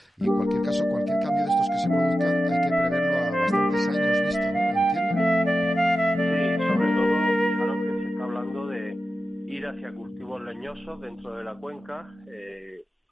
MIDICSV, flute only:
0, 0, Header, 1, 2, 480
1, 0, Start_track
1, 0, Tempo, 408163
1, 300, Time_signature, 4, 2, 24, 8
1, 14744, End_track
2, 0, Start_track
2, 0, Title_t, "Flute"
2, 0, Program_c, 0, 73
2, 296, Note_on_c, 0, 67, 88
2, 519, Note_off_c, 0, 67, 0
2, 544, Note_on_c, 0, 70, 74
2, 763, Note_off_c, 0, 70, 0
2, 772, Note_on_c, 0, 74, 82
2, 1227, Note_off_c, 0, 74, 0
2, 1261, Note_on_c, 0, 76, 80
2, 1481, Note_off_c, 0, 76, 0
2, 1494, Note_on_c, 0, 77, 70
2, 1718, Note_off_c, 0, 77, 0
2, 1739, Note_on_c, 0, 79, 80
2, 1960, Note_off_c, 0, 79, 0
2, 1974, Note_on_c, 0, 77, 66
2, 2198, Note_off_c, 0, 77, 0
2, 2219, Note_on_c, 0, 76, 90
2, 2558, Note_off_c, 0, 76, 0
2, 2577, Note_on_c, 0, 74, 85
2, 2916, Note_off_c, 0, 74, 0
2, 2940, Note_on_c, 0, 77, 86
2, 3161, Note_off_c, 0, 77, 0
2, 3179, Note_on_c, 0, 76, 95
2, 3401, Note_off_c, 0, 76, 0
2, 3419, Note_on_c, 0, 74, 79
2, 3871, Note_off_c, 0, 74, 0
2, 3901, Note_on_c, 0, 72, 91
2, 4122, Note_off_c, 0, 72, 0
2, 4139, Note_on_c, 0, 67, 91
2, 4360, Note_off_c, 0, 67, 0
2, 4380, Note_on_c, 0, 70, 77
2, 4601, Note_off_c, 0, 70, 0
2, 4615, Note_on_c, 0, 74, 90
2, 5068, Note_off_c, 0, 74, 0
2, 5094, Note_on_c, 0, 76, 78
2, 5318, Note_off_c, 0, 76, 0
2, 5338, Note_on_c, 0, 77, 75
2, 5560, Note_off_c, 0, 77, 0
2, 5582, Note_on_c, 0, 79, 85
2, 5802, Note_off_c, 0, 79, 0
2, 5822, Note_on_c, 0, 77, 69
2, 6042, Note_off_c, 0, 77, 0
2, 6060, Note_on_c, 0, 76, 94
2, 6398, Note_off_c, 0, 76, 0
2, 6418, Note_on_c, 0, 74, 85
2, 6757, Note_off_c, 0, 74, 0
2, 6775, Note_on_c, 0, 77, 99
2, 6998, Note_off_c, 0, 77, 0
2, 7023, Note_on_c, 0, 76, 91
2, 7243, Note_off_c, 0, 76, 0
2, 7259, Note_on_c, 0, 74, 78
2, 7711, Note_off_c, 0, 74, 0
2, 7741, Note_on_c, 0, 72, 82
2, 7961, Note_off_c, 0, 72, 0
2, 7980, Note_on_c, 0, 70, 95
2, 9372, Note_off_c, 0, 70, 0
2, 14744, End_track
0, 0, End_of_file